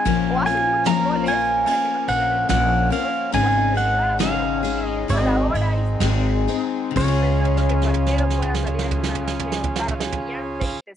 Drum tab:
CC |--------------------------------|--------------------------------|x-----------------------------x-|
RD |x---x---x---x---x---x---x---x---|x---x---x---x---x---x---x---x---|--------------------------------|
SD |--------o---------------o-------|--------o---------------o-------|-----o-o-o-o-o-o-o-o-o-o-o------|
FT |--------------------------------|--------------------------------|----o-o-o-o-o-o-o-o-o-o-o-o-----|
BD |o-----------------------o-------|o-----------------------o-------|o-----------------------------o-|